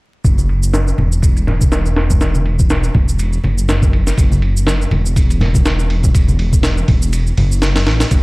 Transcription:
0.24 0.93 F#1 medium
0.24 kick loud
0.24 ride medium
0.24 shaker soft
0.38 high conga medium
0.38 shaker soft
0.49 ride medium
0.63 shaker medium
0.74 snare loud
0.74 ride medium
0.74 shaker medium
0.88 shaker soft
0.98 2.90 E1 medium
0.98 ride medium
0.98 high conga medium
0.98 low conga medium
1.12 shaker medium
1.22 kick loud
1.22 ride medium
1.22 shaker medium
1.36 ride soft
1.36 shaker soft
1.47 snare soft
1.47 ride medium
1.47 low conga medium
1.61 kick medium
1.61 high conga medium
1.61 shaker medium
1.72 snare loud
1.72 ride medium
1.72 shaker soft
1.86 shaker soft
1.96 snare loud
1.96 ride medium
2.10 kick medium
2.10 low conga medium
2.10 shaker medium
2.21 snare loud
2.21 ride medium
2.21 shaker medium
2.35 high conga medium
2.35 shaker soft
2.46 ride medium
2.59 kick medium
2.59 shaker medium
2.70 snare loud
2.70 ride medium
2.70 shaker medium
2.84 shaker soft
2.95 3.38 E1 medium
2.95 kick medium
2.95 ride medium
2.95 low conga medium
3.09 shaker medium
3.19 ride medium
3.19 shaker medium
3.33 shaker soft
3.44 4.12 F#1 medium
3.44 ride medium
3.44 high conga medium
3.44 low conga medium
3.58 shaker medium
3.69 snare loud
3.69 ride medium
3.69 shaker medium
3.82 kick medium
3.82 shaker soft
3.93 ride medium
4.07 snare medium
4.07 shaker medium
4.18 4.86 F#1 medium
4.18 kick loud
4.18 ride medium
4.18 shaker medium
4.32 high conga medium
4.32 shaker soft
4.42 ride medium
4.57 shaker medium
4.67 snare loud
4.67 ride medium
4.67 shaker medium
4.82 shaker soft
4.91 6.83 E1 medium
4.91 ride medium
4.91 high conga medium
4.91 low conga medium
5.06 shaker medium
5.16 kick loud
5.16 ride medium
5.16 shaker soft
5.30 ride soft
5.30 shaker soft
5.41 snare soft
5.41 ride medium
5.41 low conga medium
5.54 kick medium
5.54 high conga medium
5.54 shaker medium
5.66 snare loud
5.66 ride medium
5.66 shaker medium
5.79 shaker soft
5.90 ride medium
6.04 kick medium
6.04 low conga medium
6.04 shaker medium
6.15 kick loud
6.15 ride medium
6.15 shaker soft
6.28 high conga medium
6.28 shaker soft
6.39 ride medium
6.53 kick medium
6.53 shaker medium
6.63 snare loud
6.63 ride medium
6.63 shaker medium
6.78 shaker soft
6.88 7.32 E1 medium
6.88 kick medium
6.88 ride medium
6.88 low conga medium
7.02 shaker medium
7.13 ride medium
7.13 shaker medium
7.27 shaker soft
7.37 7.88 F#1 medium
7.37 ride medium
7.37 high conga medium
7.37 low conga medium
7.52 shaker medium
7.62 snare loud
7.62 ride medium
7.62 shaker soft
7.76 snare loud
7.76 ride medium
7.76 shaker soft
7.87 8.04 A1 medium
7.87 snare loud
7.87 ride medium
8.00 snare loud
8.00 ride medium
8.00 shaker medium
8.11 8.22 F#1 medium
8.11 kick loud
8.11 ride medium
8.11 shaker soft

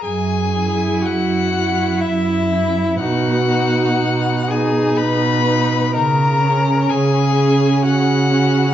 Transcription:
0.02 0.94 F#2 soft
0.02 1.04 G#4 soft
0.02 1.07 G#5 medium
0.56 1.52 E4 soft
1.02 2.02 F#4 medium
1.02 2.03 F#5 medium
1.07 1.92 F#2 soft
1.55 2.50 E4 soft
2.01 3.02 E4 medium
2.01 2.99 E5 medium
2.06 2.90 F#2 soft
2.53 2.99 E4 soft
3.00 3.88 B2 soft
3.00 3.47 D#4 soft
3.00 4.49 F#4 medium
3.00 4.52 F#5 medium
3.50 4.48 D#4 soft
4.00 4.88 B2 soft
4.48 5.45 D#4 soft
4.48 4.99 G#4 soft
4.48 4.99 G#5 medium
4.97 5.84 B2 soft
4.97 5.94 B4 medium
4.97 5.94 B5 medium
5.47 5.94 D#4 soft
5.94 6.80 C#3 soft
5.94 6.92 A#4 medium
5.94 6.91 A#5 medium
6.42 7.36 C#4 soft
6.89 7.75 C#3 soft
6.89 7.85 G#4 medium
6.89 7.85 G#5 medium
7.37 8.30 C#4 soft
7.85 8.69 C#3 soft
7.85 8.73 F#4 medium
7.85 8.73 F#5 medium
8.31 8.73 C#4 soft

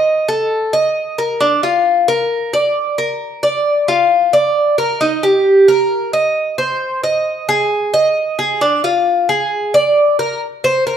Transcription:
0.00 0.27 D#5 medium
0.28 0.72 A4 medium
0.73 1.17 D#5 medium
1.18 1.40 A#4 medium
1.41 1.62 D4 medium
1.63 2.07 F4 medium
2.08 2.52 A#4 medium
2.53 2.97 D5 medium
2.98 3.42 A#4 medium
3.43 3.87 D5 medium
3.88 4.32 F4 medium
4.33 4.77 D5 medium
4.78 5.00 A#4 medium
5.01 5.23 D#4 medium
5.23 5.67 G4 medium
5.68 6.12 A#4 medium
6.13 6.57 D#5 medium
6.58 7.02 C5 medium
7.04 7.47 D#5 medium
7.49 7.92 G#4 medium
7.94 8.37 D#5 medium
8.39 8.61 G#4 medium
8.61 8.83 D4 medium
8.84 9.28 F4 medium
9.29 9.73 G#4 medium
9.74 10.18 D5 medium
10.19 10.41 A#4 medium
10.64 10.86 C5 medium
10.87 10.97 A#4 medium

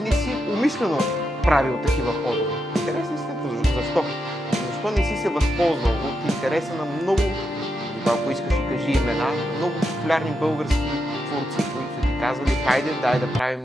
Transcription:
0.00 7.14 D3 medium
0.00 0.12 F3 medium
0.00 0.13 A#3 medium
0.00 7.14 C4 medium
0.00 0.15 D4 medium
0.00 0.12 F4 medium
0.00 12.44 F4 medium
0.00 0.14 A#4 medium
0.00 0.52 G5 medium
0.00 0.77 A#5 soft
0.00 1.01 C6 soft
0.10 1.86 D3 medium
0.10 1.86 A3 medium
0.10 1.88 A3 medium
0.10 1.89 C4 medium
0.10 0.56 D4 medium
0.10 1.02 D5 medium
0.10 kick loud
0.10 closed hi-hat medium
0.15 1.91 F4 medium
0.56 1.00 G4 medium
0.99 1.44 F4 medium
0.99 1.90 C5 medium
0.99 snare medium
0.99 closed hi-hat medium
1.44 1.87 D4 medium
1.44 3.22 A5 medium
1.44 kick medium
1.86 3.64 D3 medium
1.86 3.66 C4 medium
1.86 2.32 D4 medium
1.86 3.63 G4 medium
1.86 2.33 A#4 medium
1.86 kick medium
1.86 closed hi-hat medium
1.92 3.66 F4 medium
2.31 2.76 G4 medium
2.31 2.77 A4 medium
2.76 3.38 F4 medium
2.76 3.65 F4 medium
2.76 snare loud
2.76 closed hi-hat medium
3.64 4.09 C3 medium
3.64 4.09 F3 medium
3.64 4.10 A#3 medium
3.64 4.09 D4 medium
3.64 5.39 A#4 medium
3.64 4.07 A#4 medium
3.64 kick loud
3.64 closed hi-hat medium
4.08 5.43 D4 soft
4.08 4.53 G4 medium
4.08 5.43 A#4 soft
4.12 5.42 A#3 soft
4.53 4.97 F4 medium
4.53 snare medium
4.53 closed hi-hat medium
4.97 5.40 D4 medium
4.97 kick medium
5.40 7.17 C3 medium
5.40 7.18 F3 medium
5.40 7.18 A#3 medium
5.40 5.86 D4 medium
5.40 7.16 A5 medium
5.40 kick medium
5.40 closed hi-hat medium
5.44 7.19 D4 medium
5.44 7.19 A#4 medium
5.85 6.30 G4 medium
5.85 kick medium
6.29 7.18 F4 medium
6.29 snare loud
6.29 closed hi-hat medium
7.17 7.61 A#2 medium
7.17 7.62 D3 medium
7.17 13.39 D3 medium
7.17 7.62 F3 medium
7.17 10.68 G3 medium
7.17 7.62 A#3 medium
7.17 7.62 D4 medium
7.17 7.61 D4 medium
7.17 8.02 G4 medium
7.17 7.60 G4 medium
7.17 8.93 A#4 medium
7.17 kick loud
7.17 closed hi-hat medium
7.61 8.96 A#3 soft
7.61 8.98 D4 soft
7.61 8.98 G4 soft
7.61 8.06 G4 medium
7.66 8.95 F3 soft
8.06 8.50 F4 medium
8.06 8.48 D5 loud
8.06 snare medium
8.06 closed hi-hat medium
8.50 8.93 D4 medium
8.50 8.96 C5 medium
8.50 kick medium
8.92 10.70 A#2 medium
8.92 10.68 D3 medium
8.92 10.71 F3 medium
8.92 9.38 D4 medium
8.92 10.23 A#4 medium
8.92 10.70 A5 medium
8.92 kick medium
8.92 closed hi-hat medium
8.97 10.71 A#3 medium
8.97 10.73 D4 medium
8.97 10.73 G4 medium
9.38 9.82 G4 medium
9.82 10.71 F4 medium
9.82 snare loud
9.82 closed hi-hat medium
10.69 12.45 C3 medium
10.69 12.47 F3 medium
10.69 12.48 A#3 medium
10.69 13.39 C4 medium
10.69 11.15 D4 medium
10.69 12.46 A#4 medium
10.69 kick medium
10.69 closed hi-hat medium
10.74 12.50 D4 medium
10.74 12.49 A#4 medium
11.14 11.59 G4 medium
11.59 12.03 F4 medium
11.59 snare medium
11.59 closed hi-hat medium
12.03 12.46 D4 medium
12.03 kick medium
12.45 13.39 D3 medium
12.45 13.39 F3 medium
12.45 13.39 C4 medium
12.45 12.91 D4 medium
12.45 13.39 F4 medium
12.45 13.39 A4 medium
12.45 kick medium
12.45 snare medium
12.50 13.39 D4 medium
12.50 13.39 A4 medium
12.69 snare soft
12.91 13.35 G4 medium
13.13 high tom medium
13.35 13.39 F4 medium
13.35 mid tom medium

